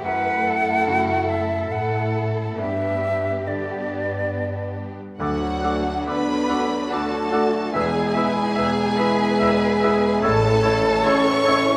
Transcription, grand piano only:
0.05 F#2
0.87 C#3
2.58 G2
3.47 D3
5.19 D2 D3
5.64 D4 F#4 A4
6.06 D2 D3
6.49 D4 F#4 A4
6.92 D2 D3
7.33 D4 F#4 A4
7.75 E1 E2
8.16 B3 E4 G#4
8.59 E1 E2
8.99 B3 E4 G#4
9.41 E1 E2
9.84 B3 E4 G#4
10.25 A1 A2
10.65 A3 E4 C#5
11.06 A1 A2
11.48 A3 E4 C#5

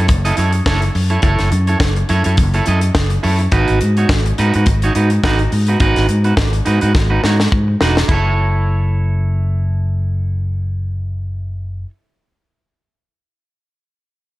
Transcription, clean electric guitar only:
0.09 muted clean electric guitar stroke
0.25 E4 A4 D#5
0.37 E4 A4 C#5
0.54 muted clean electric guitar stroke
0.66 E4 A4 C#5
0.83 muted clean electric guitar stroke
0.95 muted clean electric guitar stroke
1.10 E4 A4 C#5
1.23 E4 A4 C#5
1.52 muted clean electric guitar stroke
1.68 E4 A4 C#5
1.80 muted clean electric guitar stroke
1.97 muted clean electric guitar stroke
2.09 E4 A4 C#5
2.25 E4 A4 C#5
2.54 E4 A4 C#5
2.67 E4 A4 D#5
2.83 muted clean electric guitar stroke
3.11 muted clean electric guitar stroke
3.23 E4 A4 C#5
3.40 muted clean electric guitar stroke
3.52 D#4 F#4 B4
3.81 muted clean electric guitar stroke
3.98 D#4 F#4 C#5
4.11 muted clean electric guitar stroke
4.26 muted clean electric guitar stroke
4.38 D#4 F#4 B4
4.55 D#4 F#4 B4
4.68 muted clean electric guitar stroke
4.84 D#4 F#4 C#5
4.95 D#4 F#4 B4
5.11 muted clean electric guitar stroke
5.24 D#4 F#4 B4
5.41 muted clean electric guitar stroke
5.52 muted clean electric guitar stroke
5.68 D#4 F#4 B4
5.81 D#4 F#4 B4
6.09 muted clean electric guitar stroke
6.25 D#4 F#4 B4
6.36 muted clean electric guitar stroke
6.52 muted clean electric guitar stroke
6.65 D#4 F#4 B4
6.82 D#4 F#4 B4
6.95 muted clean electric guitar stroke
7.10 D#4 F#4 B4
7.23 D#4 F#4 C#5
7.39 muted clean electric guitar stroke
7.68 muted clean electric guitar stroke
7.81 D#4 F#4 B4
7.98 muted clean electric guitar stroke
8.08 E4 A4
8.14 C#5

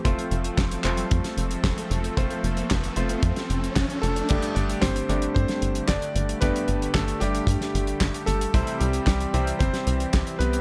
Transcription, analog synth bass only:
0.05 F1
0.31 F1
0.58 F1
0.84 F1
1.12 F2
1.37 F1
1.64 F1
1.90 F1
2.17 F1
2.43 F1
2.71 F1
2.97 F1
3.23 F2
3.50 F1
3.76 F1
4.03 F1
4.31 G1
4.56 G1
4.82 G1
5.09 G1
5.36 G2
5.62 G1
5.89 G1
6.15 G1
6.42 G1
6.68 G1
6.94 G1
7.21 G1
7.47 G2
7.75 G1
8.01 G1
8.28 G1
8.54 C2
8.81 C2
9.07 C2
9.34 C2
9.61 G1
9.87 C2
10.14 C2
10.40 C2

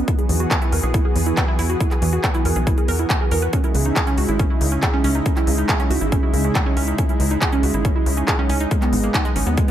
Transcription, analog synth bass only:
0.30 E2
0.73 E2
0.83 B1
1.16 E2
1.59 E2
2.02 E2
2.45 E2
2.56 B1
2.88 E2
3.32 E2
3.75 C#2
4.18 C#2
4.29 G#1
4.61 C#2
5.04 C#2
5.47 C#2
5.91 C#2
6.01 G#1
6.34 C#2
6.77 C#2
7.20 C#2
7.63 C#2
7.74 G#1
8.06 C#2
8.50 C#2
8.93 G#1
9.36 G#1
9.47 D#2

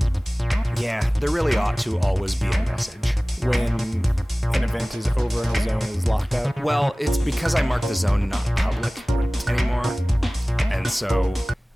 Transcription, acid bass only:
0.01 A#2
0.14 G#2
0.40 A#2
0.51 A#3
0.65 A#2
0.77 A#2
1.02 A#2
1.15 G#2
1.40 A#2
1.52 A#3
1.66 A#2
1.77 A#2
2.03 A#2
2.16 G#2
2.41 A#2
2.53 A#3
2.66 A#2
2.78 A#2
3.03 A#2
3.17 G#2
3.42 A#2
3.54 A#3
3.67 A#2
3.79 A#2
4.04 A#2
4.18 G#2
4.43 A#2
4.55 A#3
4.68 A#2
4.80 A#2
5.05 A#2
5.19 G#2
5.44 A#2
5.56 A#3
5.69 A#2
5.81 A#2
6.06 A#2
6.19 G#2
6.31 A#2
6.45 C#3
6.56 C#3
6.70 A#2
6.82 C#3
7.07 A#2
7.20 G#2
7.45 A#2
7.57 A#3
7.71 A#2
7.82 A#2
8.08 A#2
8.21 G#2
8.46 A#2
8.58 A#3
8.71 A#2
8.83 A#2
9.08 A#2
9.22 G#2
9.47 A#2
9.59 A#3
9.72 A#2
9.84 A#2
10.09 A#2
10.23 G#2
10.48 A#2
10.60 A#3
10.73 A#2
10.85 A#2
11.10 A#2
11.24 G#2
11.49 A#2

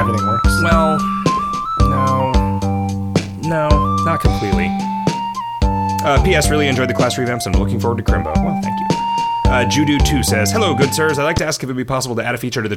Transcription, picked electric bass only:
Already playing: G2
0.45 G2
0.72 G3
1.80 G2
2.35 G2
2.62 G2
3.71 G2
4.25 G2
4.52 G3
5.62 G2
6.17 D2
6.44 G2
7.54 G2
8.08 G2
8.35 G3
9.45 G2
10.00 D2
10.27 G2

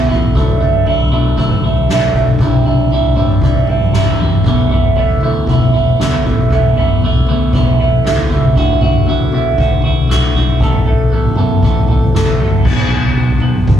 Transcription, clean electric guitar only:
Already playing: E2 B2 E3
0.09 E3 A3 B3 E4
0.35 D3 F#3 A3 D4 E4
0.60 A3 D4 E4
0.85 F#3 A3 D4 E4
1.12 D3 F#3 A3 D4 E4
1.37 F#3 A3 D4 E4
1.64 A3 D4 E4
1.90 D3 F#3 A3 D4 E4
2.15 A3 D4 E4
2.41 C3 E3 G3 D4 E4
2.66 G3 D4 E4
2.92 E3 G3 D4 E4
3.16 C3 E3 G3 D4 E4
3.42 E3 G3 D4 E4
3.69 G3 D4 E4
3.93 C3 E3 G3 D4 E4
4.20 G3 D4 E4
4.45 E2 B2 E3 A3 B3 E4
4.71 E3 A3 B3 E4
4.96 E3 A3 B3 E4
5.23 E2 B2 E3 A3 B3 E4
5.48 E3 A3 B3 E4
5.74 E3 A3 B3 E4
6.00 E2 B2 E3 A3 B3 E4
6.25 E3 A3 B3 E4
6.51 E2 B2 E3 A3 B3 E4
6.77 E3 A3 B3 E4
7.04 E3 A3 B3 E4
7.29 E2 B2 E3 A3 B3 E4
7.54 E3 A3 B3 E4
7.80 E3 A3 B3 E4
8.05 E2 B2 E3 A3 B3 E4
8.30 E3 A3 B3 E4
8.56 D3 A3 E4 F#4
8.81 A3 E4 F#4
9.06 D3 A3 E4 F#4
9.33 D3 A3 E4 F#4
9.58 D3 A3 E4 F#4
9.84 A3 E4 F#4
10.09 D3 A3 E4 F#4
10.35 A3 E4 F#4
10.61 A2 E3 A3 B3 A4
10.86 A3 B3 A4
11.12 E3 A3 B3 A4
11.37 A2 E3 A3 B3 A4
11.63 E3 A3 B3 A4
11.89 A3 B3 A4
12.15 A2 E3 A3 B3 A4
12.39 A3 B3 A4
12.65 B3
13.16 F#4
13.42 B3
13.68 A2

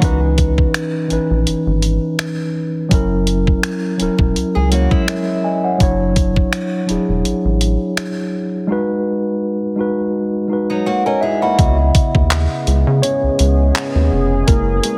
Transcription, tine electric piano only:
0.00 E3 C#4 D#4
0.04 B4
1.08 E3 C#4 D#4
1.13 B4
2.89 F#3 C#4 E4
2.94 A#4
3.97 F#3 C#4 E4
4.02 A#4
4.70 F#3 C#4 E4
4.75 C#5
5.08 A#4 E5
5.44 D#5 G#5
5.64 C#5 F#5
5.78 F#3 D4 E4
5.83 C#5
6.86 F#3 D4 E4
6.91 G#4
8.67 G#3 D#4 F#4
8.72 B4
9.76 G#3 D#4 F#4
9.81 B4
10.48 G#3 D#4 F#4
10.53 B4
10.86 C#5 F#5
11.06 D#5 G#5
11.21 E4 E5
11.42 F#5 B5
11.58 C#3 B3 D#5
13.02 C#4 C#5
14.47 G#3 A#3 E4 A#4
14.84 G#3 G#4

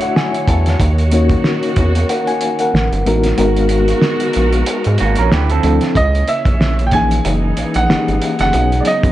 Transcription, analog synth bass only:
0.48 E2
0.80 D#2
1.77 E2
2.74 A1
2.92 G1
3.06 A1
3.39 G#1
4.37 A#1
4.87 G#2
5.01 G#1
5.19 A#1
5.33 D2
5.64 D2
5.96 C#2
6.46 A#1
7.26 F#1
7.58 A#1
7.76 A#1
7.90 G#1
8.08 G#1
8.40 F#1
8.54 B1
9.04 B1

